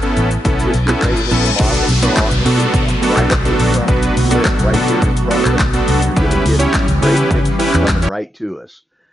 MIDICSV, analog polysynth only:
0, 0, Header, 1, 2, 480
1, 0, Start_track
1, 0, Key_signature, 2, "minor"
1, 0, Tempo, 571429
1, 1341, Time_signature, 4, 2, 24, 8
1, 6796, End_track
2, 0, Start_track
2, 0, Title_t, "Analog polysynth"
2, 0, Program_c, 0, 90
2, 20, Note_on_c, 0, 59, 93
2, 20, Note_on_c, 0, 61, 81
2, 22, Note_on_c, 0, 64, 82
2, 24, Note_on_c, 0, 69, 96
2, 249, Note_off_c, 0, 59, 0
2, 250, Note_off_c, 0, 61, 0
2, 251, Note_off_c, 0, 64, 0
2, 252, Note_off_c, 0, 69, 0
2, 381, Note_on_c, 0, 59, 86
2, 381, Note_on_c, 0, 61, 81
2, 384, Note_on_c, 0, 64, 79
2, 384, Note_on_c, 0, 69, 94
2, 610, Note_off_c, 0, 59, 0
2, 610, Note_off_c, 0, 61, 0
2, 612, Note_off_c, 0, 64, 0
2, 612, Note_off_c, 0, 69, 0
2, 740, Note_on_c, 0, 59, 87
2, 742, Note_on_c, 0, 61, 81
2, 743, Note_on_c, 0, 64, 82
2, 744, Note_on_c, 0, 69, 96
2, 970, Note_off_c, 0, 59, 0
2, 971, Note_off_c, 0, 61, 0
2, 971, Note_off_c, 0, 64, 0
2, 972, Note_off_c, 0, 69, 0
2, 1101, Note_on_c, 0, 59, 87
2, 1102, Note_on_c, 0, 61, 79
2, 1103, Note_on_c, 0, 64, 79
2, 1105, Note_on_c, 0, 69, 95
2, 1254, Note_off_c, 0, 59, 0
2, 1254, Note_off_c, 0, 61, 0
2, 1255, Note_off_c, 0, 64, 0
2, 1256, Note_off_c, 0, 69, 0
2, 1337, Note_on_c, 0, 59, 89
2, 1339, Note_on_c, 0, 62, 81
2, 1341, Note_on_c, 0, 66, 77
2, 1342, Note_on_c, 0, 69, 94
2, 1568, Note_off_c, 0, 59, 0
2, 1569, Note_off_c, 0, 62, 0
2, 1570, Note_off_c, 0, 66, 0
2, 1571, Note_off_c, 0, 69, 0
2, 1701, Note_on_c, 0, 59, 86
2, 1701, Note_on_c, 0, 62, 76
2, 1703, Note_on_c, 0, 66, 78
2, 1704, Note_on_c, 0, 71, 95
2, 1930, Note_off_c, 0, 59, 0
2, 1930, Note_off_c, 0, 62, 0
2, 1931, Note_off_c, 0, 66, 0
2, 1932, Note_off_c, 0, 71, 0
2, 2061, Note_on_c, 0, 59, 92
2, 2063, Note_on_c, 0, 62, 82
2, 2064, Note_on_c, 0, 66, 84
2, 2064, Note_on_c, 0, 69, 99
2, 2367, Note_off_c, 0, 59, 0
2, 2367, Note_off_c, 0, 62, 0
2, 2368, Note_off_c, 0, 66, 0
2, 2368, Note_off_c, 0, 69, 0
2, 2540, Note_on_c, 0, 59, 91
2, 2542, Note_on_c, 0, 62, 82
2, 2542, Note_on_c, 0, 66, 82
2, 2544, Note_on_c, 0, 69, 103
2, 2770, Note_off_c, 0, 59, 0
2, 2771, Note_off_c, 0, 62, 0
2, 2771, Note_off_c, 0, 66, 0
2, 2772, Note_off_c, 0, 69, 0
2, 2898, Note_on_c, 0, 59, 84
2, 2899, Note_on_c, 0, 62, 83
2, 2901, Note_on_c, 0, 66, 80
2, 2901, Note_on_c, 0, 69, 99
2, 3128, Note_off_c, 0, 59, 0
2, 3129, Note_off_c, 0, 62, 0
2, 3130, Note_off_c, 0, 66, 0
2, 3130, Note_off_c, 0, 69, 0
2, 3258, Note_on_c, 0, 59, 86
2, 3261, Note_on_c, 0, 62, 78
2, 3261, Note_on_c, 0, 66, 82
2, 3262, Note_on_c, 0, 71, 94
2, 3489, Note_off_c, 0, 59, 0
2, 3490, Note_off_c, 0, 62, 0
2, 3490, Note_off_c, 0, 66, 0
2, 3491, Note_off_c, 0, 71, 0
2, 3617, Note_on_c, 0, 59, 84
2, 3619, Note_on_c, 0, 62, 78
2, 3620, Note_on_c, 0, 66, 80
2, 3621, Note_on_c, 0, 69, 94
2, 3848, Note_off_c, 0, 59, 0
2, 3849, Note_off_c, 0, 62, 0
2, 3850, Note_off_c, 0, 66, 0
2, 3850, Note_off_c, 0, 69, 0
2, 3975, Note_on_c, 0, 59, 92
2, 3977, Note_on_c, 0, 62, 84
2, 3978, Note_on_c, 0, 66, 85
2, 3979, Note_on_c, 0, 69, 101
2, 4284, Note_off_c, 0, 59, 0
2, 4285, Note_off_c, 0, 62, 0
2, 4285, Note_off_c, 0, 66, 0
2, 4286, Note_off_c, 0, 69, 0
2, 4456, Note_on_c, 0, 59, 91
2, 4457, Note_on_c, 0, 62, 82
2, 4459, Note_on_c, 0, 66, 80
2, 4459, Note_on_c, 0, 69, 101
2, 4688, Note_off_c, 0, 59, 0
2, 4688, Note_off_c, 0, 62, 0
2, 4689, Note_off_c, 0, 66, 0
2, 4689, Note_off_c, 0, 69, 0
2, 4819, Note_on_c, 0, 59, 87
2, 4820, Note_on_c, 0, 62, 79
2, 4820, Note_on_c, 0, 66, 83
2, 4822, Note_on_c, 0, 69, 101
2, 5049, Note_off_c, 0, 59, 0
2, 5049, Note_off_c, 0, 62, 0
2, 5050, Note_off_c, 0, 66, 0
2, 5051, Note_off_c, 0, 69, 0
2, 5177, Note_on_c, 0, 61, 85
2, 5178, Note_on_c, 0, 64, 84
2, 5179, Note_on_c, 0, 67, 77
2, 5180, Note_on_c, 0, 71, 99
2, 5408, Note_off_c, 0, 61, 0
2, 5409, Note_off_c, 0, 64, 0
2, 5409, Note_off_c, 0, 67, 0
2, 5409, Note_off_c, 0, 71, 0
2, 5535, Note_on_c, 0, 61, 87
2, 5536, Note_on_c, 0, 64, 80
2, 5537, Note_on_c, 0, 67, 78
2, 5539, Note_on_c, 0, 73, 92
2, 5767, Note_off_c, 0, 61, 0
2, 5768, Note_off_c, 0, 64, 0
2, 5768, Note_off_c, 0, 67, 0
2, 5769, Note_off_c, 0, 73, 0
2, 5897, Note_on_c, 0, 61, 92
2, 5899, Note_on_c, 0, 64, 82
2, 5900, Note_on_c, 0, 67, 83
2, 5901, Note_on_c, 0, 71, 98
2, 6205, Note_off_c, 0, 61, 0
2, 6205, Note_off_c, 0, 64, 0
2, 6206, Note_off_c, 0, 67, 0
2, 6207, Note_off_c, 0, 71, 0
2, 6375, Note_on_c, 0, 61, 89
2, 6377, Note_on_c, 0, 64, 85
2, 6377, Note_on_c, 0, 67, 79
2, 6380, Note_on_c, 0, 71, 100
2, 6607, Note_off_c, 0, 61, 0
2, 6608, Note_off_c, 0, 64, 0
2, 6608, Note_off_c, 0, 67, 0
2, 6609, Note_off_c, 0, 71, 0
2, 6739, Note_on_c, 0, 61, 92
2, 6740, Note_on_c, 0, 64, 81
2, 6742, Note_on_c, 0, 67, 83
2, 6742, Note_on_c, 0, 73, 103
2, 6796, Note_off_c, 0, 61, 0
2, 6796, Note_off_c, 0, 64, 0
2, 6796, Note_off_c, 0, 67, 0
2, 6796, Note_off_c, 0, 73, 0
2, 6796, End_track
0, 0, End_of_file